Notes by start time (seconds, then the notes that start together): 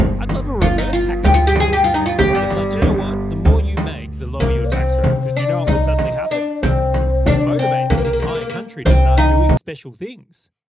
Already playing: G1 G2 D4
0.29 frame drum
0.60 G1 F4, frame drum
0.78 D#4
0.93 F4
1.23 D2 G4, frame drum
1.34 F4
1.47 G4
1.56 frame drum
1.60 G#4
1.73 G4
1.84 F4
1.94 D#4
2.06 F4
2.18 G1 G4, frame drum
2.35 G3
2.50 frame drum
2.81 G1, frame drum
3.45 D2, frame drum
3.77 frame drum
4.40 C2 A#3 A#4, frame drum
4.65 D5
4.72 C4 C5, frame drum
5.03 C3, frame drum
5.20 C5
5.36 D4 D5
5.67 C2 D#4 D#5, frame drum
5.99 frame drum
6.31 D4 D5
6.55 D5
6.62 C2 C4 C5, frame drum
6.94 frame drum
7.26 C3 D4 D5, frame drum
7.34 C5
7.41 D5
7.58 C4 C5
7.90 C2 A#3 A#4, frame drum
7.98 A#3
8.05 A#3
8.13 A#3
8.20 A#3, frame drum
8.28 A#3
8.35 A#3
8.41 A#3
8.46 A#3 A#4
8.85 C2 C4 D5, frame drum
8.89 C5
9.18 D#4 F5, frame drum
9.22 D#5
9.49 C3, frame drum